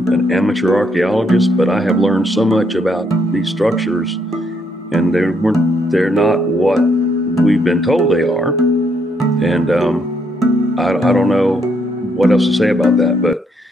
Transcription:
0.07 B3
0.68 F#4
1.29 F#3 B3
1.89 A3
2.51 E4
3.11 E3 A3
3.72 A3
4.33 E4
4.94 E3 A3
5.55 E3 B3
6.16 G#4
6.76 B3
7.37 E3 B3
7.99 G#4
8.59 B3
9.20 D3 A3
9.81 F#4
10.42 A3 B3
11.02 B2 B3
11.63 F#4
12.23 F#3 B3
12.84 B3 D4

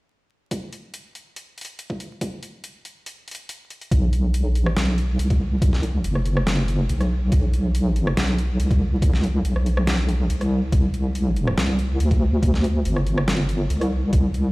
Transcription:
0.51 kick, closed hi-hat
0.73 closed hi-hat
0.94 closed hi-hat
1.15 closed hi-hat
1.36 closed hi-hat
1.58 closed hi-hat
1.61 closed hi-hat
1.65 closed hi-hat
1.79 closed hi-hat
1.90 kick
2.00 closed hi-hat
2.21 kick, closed hi-hat
2.43 closed hi-hat
2.64 closed hi-hat
2.85 closed hi-hat
3.06 closed hi-hat
3.28 closed hi-hat
3.31 closed hi-hat
3.35 closed hi-hat
3.49 closed hi-hat
3.70 closed hi-hat
3.81 closed hi-hat
3.91 B1, kick, closed hi-hat
4.13 closed hi-hat
4.34 closed hi-hat
4.50 A#1
4.55 closed hi-hat
4.66 cross-stick
4.77 B1, snare, closed hi-hat
4.98 closed hi-hat
5.19 C2, closed hi-hat
5.30 kick, closed hi-hat
5.62 kick, closed hi-hat
5.73 snare
5.83 closed hi-hat
6.04 F#1, closed hi-hat
6.15 cross-stick
6.26 closed hi-hat
6.37 cross-stick
6.47 snare, closed hi-hat
6.68 closed hi-hat
6.89 B1, closed hi-hat
7.01 cross-stick, closed hi-hat
7.32 B1, kick, closed hi-hat
7.53 closed hi-hat
7.75 closed hi-hat
7.96 closed hi-hat
8.07 cross-stick
8.17 B1, snare, closed hi-hat
8.38 closed hi-hat
8.60 C2, closed hi-hat
8.71 kick, closed hi-hat
9.02 kick, closed hi-hat
9.13 snare
9.24 closed hi-hat
9.45 B1, closed hi-hat
9.56 cross-stick
9.66 closed hi-hat
9.77 cross-stick
9.87 snare, closed hi-hat
10.09 closed hi-hat
10.30 C2, closed hi-hat
10.41 cross-stick, closed hi-hat
10.72 C2, kick, closed hi-hat
10.94 closed hi-hat
11.15 closed hi-hat
11.36 closed hi-hat
11.47 cross-stick
11.57 C2, snare, closed hi-hat
11.79 closed hi-hat
12.00 D2, closed hi-hat
12.11 kick, closed hi-hat
12.43 kick, closed hi-hat
12.54 snare
12.64 closed hi-hat
12.85 G1, closed hi-hat
12.96 cross-stick
13.07 closed hi-hat
13.18 cross-stick
13.28 snare, closed hi-hat
13.49 closed hi-hat
13.70 C2, closed hi-hat
13.81 cross-stick, closed hi-hat
14.13 C2, kick, closed hi-hat
14.34 closed hi-hat

